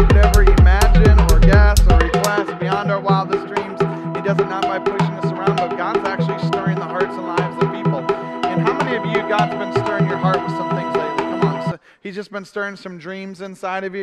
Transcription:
0.10 kick loud
0.10 cross-stick loud
0.23 0.26 E3 medium
0.23 cross-stick soft
0.23 percussion blips medium
0.34 0.53 E1 loud
0.34 closed hi-hat medium
0.47 cross-stick medium
0.58 kick loud
0.81 1.01 E1 loud
0.81 cross-stick soft
0.81 closed hi-hat medium
0.81 percussion blips medium
0.95 1.00 E3 loud
1.05 kick loud
1.05 cross-stick medium
1.18 1.22 E3 medium
1.18 percussion blips medium
1.29 1.49 D1 medium
1.29 cross-stick soft
1.29 closed hi-hat medium
1.42 1.46 E3 loud
1.53 kick loud
1.53 cross-stick medium
1.77 1.96 E1 loud
1.77 closed hi-hat medium
1.90 kick medium
1.90 cross-stick soft
1.90 percussion blips medium
2.01 cross-stick loud
2.14 2.19 E3 loud
2.14 cross-stick medium
2.14 percussion blips medium
2.24 2.28 E3 medium
2.24 closed hi-hat medium
2.24 percussion blips medium
2.38 2.42 E4 medium
2.38 cross-stick soft
2.48 11.71 B3 medium
2.48 cross-stick soft
2.61 2.66 E3 loud
2.72 2.91 E1 medium
2.72 cross-stick medium
2.72 percussion blips medium
2.85 2.88 E3 medium
2.85 11.71 E4 medium
3.07 3.12 E3 loud
3.07 11.71 E5 medium
3.07 cross-stick soft
3.20 3.39 D1 medium
3.33 cross-stick medium
3.57 11.71 B5 medium
3.57 cross-stick soft
3.57 percussion blips medium
3.67 3.87 E1 medium
3.80 3.85 E3 loud
3.80 cross-stick medium
4.04 4.07 E3 medium
4.15 4.34 E1 medium
4.15 cross-stick soft
4.28 4.31 E3 loud
4.39 cross-stick medium
4.62 4.82 E1 medium
4.62 cross-stick soft
4.62 percussion blips medium
4.86 cross-stick medium
4.99 5.04 E3 loud
4.99 percussion blips medium
5.10 5.30 D1 medium
5.23 5.26 E3 medium
5.23 cross-stick soft
5.47 5.50 E3 loud
5.47 cross-stick medium
5.58 5.77 E1 medium
5.58 percussion blips medium
5.71 cross-stick soft
5.95 cross-stick medium
6.05 6.25 E1 medium
6.05 percussion blips medium
6.18 6.23 E3 loud
6.29 cross-stick soft
6.42 6.46 E3 medium
6.53 6.72 E1 loud
6.53 cross-stick medium
6.53 percussion blips medium
6.66 6.69 E3 loud
6.77 cross-stick soft
7.00 7.20 D1 medium
7.00 cross-stick medium
7.37 7.42 E3 medium
7.37 cross-stick soft
7.37 percussion blips medium
7.48 7.68 E1 medium
7.61 7.65 E3 medium
7.61 cross-stick medium
7.85 7.88 E3 medium
7.85 cross-stick soft
7.96 8.15 E1 medium
8.09 cross-stick medium
8.43 8.63 E1 medium
8.43 cross-stick soft
8.43 percussion blips medium
8.57 8.61 E3 loud
8.67 cross-stick medium
8.80 8.84 E3 medium
8.80 percussion blips medium
8.91 9.10 D1 medium
8.91 cross-stick soft
9.04 9.07 E3 loud
9.15 cross-stick medium
9.39 9.58 E1 loud
9.39 9.43 E3 medium
9.39 percussion blips medium
9.52 cross-stick soft
9.76 9.78 B2 medium
9.76 cross-stick medium
9.86 10.06 E1 medium
9.86 percussion blips medium
9.99 10.03 E3 loud
9.99 cross-stick soft
10.10 cross-stick soft
10.23 10.28 E3 loud
10.34 10.53 E1 medium
10.34 cross-stick medium
10.34 percussion blips medium
10.47 10.50 E3 medium
10.71 10.74 E3 loud
10.71 cross-stick soft
10.81 11.01 D1 medium
10.95 cross-stick medium
11.18 cross-stick soft
11.18 percussion blips medium
11.29 11.49 E1 medium
11.42 11.47 E3 loud
11.42 cross-stick medium
11.66 11.69 E3 medium

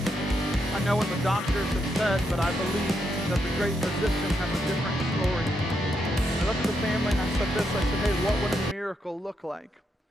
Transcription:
0.06 0.51 G1 medium
0.06 0.53 G2 medium
0.06 0.53 D3 medium
0.06 0.53 G3 loud
0.06 snare loud
0.30 kick medium
0.30 open hi-hat medium
0.54 0.76 E1 medium
0.54 0.77 E2 medium
0.54 0.77 B2 medium
0.54 0.77 E3 medium
0.54 kick loud
0.54 open hi-hat medium
0.77 1.00 E1 medium
0.77 0.97 E2 medium
0.77 0.97 B2 medium
0.77 open hi-hat medium
1.01 1.12 D2 loud
1.01 1.12 D3 medium
1.01 1.13 A3 loud
1.01 snare loud
1.13 1.35 E1 medium
1.13 1.32 E2 medium
1.13 1.32 B2 medium
1.25 open hi-hat medium
1.47 1.70 E1 loud
1.47 1.69 E2 medium
1.47 1.70 B2 loud
1.47 1.71 E3 loud
1.47 kick loud
1.47 open hi-hat medium
1.71 1.83 E1 medium
1.71 1.82 E2 medium
1.71 1.82 B2 medium
1.71 kick medium
1.71 open hi-hat medium
1.83 1.95 E1 medium
1.83 1.95 E2 medium
1.83 1.95 B2 medium
1.95 2.06 A1 medium
1.95 2.06 A2 medium
1.95 2.06 E3 medium
1.95 snare loud
1.95 open hi-hat medium
2.07 2.18 E1 medium
2.07 2.18 E2 medium
2.07 2.19 B2 medium
2.18 2.41 E1 medium
2.18 2.38 E2 medium
2.18 2.38 B2 medium
2.18 kick medium
2.18 open hi-hat medium
2.30 kick medium
2.42 2.86 E1 loud
2.42 2.88 E2 medium
2.42 2.89 B2 medium
2.42 2.89 E3 medium
2.42 kick medium
2.42 crash loud
2.66 open hi-hat medium
2.89 3.22 G1 medium
2.89 3.24 G2 medium
2.89 3.24 D3 loud
2.89 3.24 G3 loud
2.89 snare loud
2.89 open hi-hat medium
3.12 open hi-hat medium
3.25 3.35 E1 medium
3.25 3.35 E2 medium
3.25 3.35 B2 medium
3.36 3.58 E1 medium
3.36 3.59 E2 loud
3.36 3.59 B2 loud
3.36 3.59 E3 loud
3.36 kick loud
3.36 open hi-hat medium
3.60 3.82 E1 medium
3.60 3.79 E2 medium
3.60 3.79 B2 medium
3.60 open hi-hat medium
3.83 4.28 G1 loud
3.83 4.30 G2 medium
3.83 4.29 D3 loud
3.83 4.29 G3 loud
3.83 snare loud
4.07 kick medium
4.07 open hi-hat medium
4.30 4.53 A1 medium
4.30 4.53 A2 medium
4.30 4.53 E3 loud
4.30 4.52 A3 loud
4.30 kick loud
4.30 snare medium
4.53 4.75 D2 loud
4.53 4.76 D3 loud
4.53 4.77 A3 medium
4.53 4.77 D4 loud
4.53 snare medium
4.66 snare medium
4.77 4.99 E1 medium
4.77 5.00 E2 medium
4.77 5.00 B2 loud
4.77 4.99 E3 loud
4.77 high tom medium
5.00 5.11 E2 medium
5.00 5.12 E3 loud
5.00 5.12 B3 loud
5.00 high tom medium
5.12 5.23 D2 medium
5.12 5.23 D3 medium
5.12 5.24 A3 medium
5.12 mid tom medium
5.24 5.46 E1 loud
5.24 5.47 E2 loud
5.24 5.47 B2 medium
5.24 5.47 E3 medium
5.24 kick loud
5.24 mid tom medium
5.47 5.58 G1 loud
5.47 5.59 G2 medium
5.47 5.59 D3 loud
5.47 mid tom medium
5.59 5.71 A1 medium
5.59 5.70 A2 medium
5.59 5.71 E3 medium
5.59 mid tom medium
5.70 5.93 D2 loud
5.70 5.94 D3 medium
5.70 5.94 A3 loud
5.70 5.94 D4 loud
5.70 mid tom loud
5.93 6.16 E1 medium
5.93 6.17 E2 medium
5.93 6.18 B2 loud
5.93 6.18 E3 medium
5.93 floor tom loud
6.05 floor tom medium
6.17 6.35 E1 loud
6.17 7.34 E2 medium
6.17 7.35 B2 loud
6.17 7.34 E3 medium
6.17 kick loud
6.17 crash loud
6.41 6.59 E1 medium
6.41 kick medium
6.64 6.82 E1 loud
6.64 snare loud
6.64 open hi-hat medium
6.88 7.06 E1 medium
7.11 7.29 E1 loud
7.11 kick loud
7.11 open hi-hat medium
7.35 7.53 E1 loud
7.35 7.57 E2 medium
7.35 7.58 B2 medium
7.35 7.58 E3 medium
7.35 kick medium
7.58 7.76 E1 loud
7.58 8.04 E2 medium
7.58 8.05 B2 medium
7.58 8.05 E3 medium
7.58 snare loud
7.58 open hi-hat medium
7.82 8.00 E1 medium
7.82 kick medium
8.05 8.23 E1 loud
8.05 8.71 E2 medium
8.05 8.71 B2 medium
8.05 8.71 E3 loud
8.05 kick loud
8.05 open hi-hat medium
8.29 8.46 E1 loud
8.29 kick medium
8.52 8.70 E1 medium
8.52 snare loud
8.52 open hi-hat medium

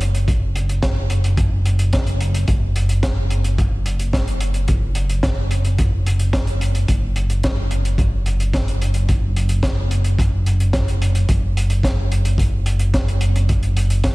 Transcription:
0.00 2.45 F#1 medium
0.00 closed hi-hat medium
0.15 closed hi-hat medium
0.28 kick loud
0.28 closed hi-hat medium
0.56 closed hi-hat medium
0.69 closed hi-hat medium
0.82 kick loud
0.82 snare loud
0.82 closed hi-hat medium
1.10 closed hi-hat medium
1.24 closed hi-hat medium
1.37 kick loud
1.37 closed hi-hat medium
1.65 closed hi-hat medium
1.79 closed hi-hat medium
1.93 kick loud
1.93 snare loud
1.93 closed hi-hat medium
2.07 closed hi-hat medium
2.21 closed hi-hat medium
2.34 closed hi-hat medium
2.48 6.86 F#1 medium
2.48 kick loud
2.48 closed hi-hat medium
2.76 closed hi-hat medium
2.89 closed hi-hat medium
3.03 kick loud
3.03 snare loud
3.03 closed hi-hat medium
3.30 closed hi-hat medium
3.44 closed hi-hat medium
3.58 kick loud
3.58 closed hi-hat medium
3.86 closed hi-hat medium
3.99 closed hi-hat medium
4.13 kick loud
4.13 snare loud
4.13 closed hi-hat medium
4.28 closed hi-hat medium
4.40 closed hi-hat medium
4.54 closed hi-hat medium
4.68 kick loud
4.68 closed hi-hat medium
4.95 closed hi-hat medium
5.09 closed hi-hat medium
5.23 kick loud
5.23 snare loud
5.23 closed hi-hat medium
5.51 closed hi-hat medium
5.65 closed hi-hat medium
5.78 kick loud
5.78 closed hi-hat medium
6.07 closed hi-hat medium
6.19 closed hi-hat medium
6.33 kick loud
6.33 snare loud
6.33 closed hi-hat medium
6.47 closed hi-hat soft
6.61 closed hi-hat medium
6.75 closed hi-hat medium
6.88 11.26 F#1 medium
6.88 kick loud
6.88 closed hi-hat medium
7.16 closed hi-hat medium
7.30 closed hi-hat medium
7.43 kick loud
7.43 snare loud
7.43 closed hi-hat medium
7.71 closed hi-hat medium
7.85 closed hi-hat medium
7.98 kick loud
7.98 closed hi-hat medium
8.26 closed hi-hat medium
8.40 closed hi-hat medium
8.53 kick loud
8.53 snare loud
8.53 closed hi-hat medium
8.68 closed hi-hat medium
8.82 closed hi-hat medium
8.94 closed hi-hat medium
9.09 kick loud
9.09 closed hi-hat medium
9.36 closed hi-hat medium
9.49 closed hi-hat medium
9.63 kick loud
9.63 snare loud
9.63 closed hi-hat medium
9.91 closed hi-hat medium
10.04 closed hi-hat medium
10.19 kick loud
10.19 closed hi-hat medium
10.46 closed hi-hat medium
10.60 closed hi-hat medium
10.73 kick loud
10.73 snare loud
10.73 closed hi-hat medium
10.88 closed hi-hat medium
11.02 closed hi-hat medium
11.15 closed hi-hat medium
11.29 14.14 F#1 medium
11.29 kick loud
11.29 closed hi-hat medium
11.57 closed hi-hat medium
11.70 closed hi-hat medium
11.83 kick loud
11.83 snare loud
11.83 closed hi-hat medium
12.12 closed hi-hat medium
12.25 closed hi-hat medium
12.38 kick loud
12.38 closed hi-hat medium
12.66 closed hi-hat medium
12.79 closed hi-hat medium
12.94 kick loud
12.94 snare loud
12.94 closed hi-hat medium
13.08 closed hi-hat soft
13.21 closed hi-hat medium
13.36 closed hi-hat medium
13.49 kick loud
13.49 closed hi-hat medium
13.63 closed hi-hat soft
13.77 closed hi-hat medium
13.90 closed hi-hat medium
14.04 kick loud
14.04 snare loud
14.04 closed hi-hat medium

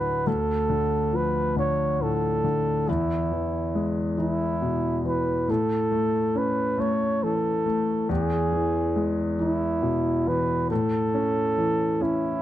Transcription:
0.00 0.22 D2 medium
0.00 0.24 A2 soft
0.00 0.29 D3 soft
0.00 0.23 F#3 soft
0.00 0.29 B4 medium
0.27 2.84 D2 soft
0.27 1.17 A4 medium
0.69 1.55 D3 soft
1.12 2.83 F3 soft
1.12 1.58 B4 medium
1.57 2.43 D3 soft
1.57 2.04 C#5 medium
2.00 2.85 A2 soft
2.00 2.91 A4 medium
2.44 2.87 D3 soft
2.89 5.45 E2 soft
2.89 3.92 E4 medium
3.32 4.16 E3 soft
3.75 5.45 G#3 soft
4.18 5.03 E3 soft
4.18 5.01 E4 medium
4.62 5.46 B2 soft
5.05 5.47 E3 soft
5.05 5.52 B4 medium
5.48 8.05 A2 medium
5.48 6.39 A4 medium
5.91 6.76 A3 soft
6.35 8.06 C#4 soft
6.35 6.82 B4 medium
6.78 7.64 A3 soft
6.78 7.25 C#5 medium
7.23 8.07 E3 soft
7.23 8.10 A4 medium
7.66 8.08 A3 soft
8.09 10.66 E2 medium
8.09 9.10 G#4 medium
8.52 9.38 E3 soft
8.96 10.66 G#3 soft
9.39 10.25 E3 soft
9.39 10.30 E4 medium
9.82 10.67 B2 soft
10.27 10.69 E3 soft
10.27 10.70 B4 medium
10.71 12.42 A2 medium
10.71 12.04 A4 medium
11.14 11.99 C#4 soft
11.57 12.42 E3 soft
12.01 12.42 C#4 soft
12.01 12.42 E4 medium

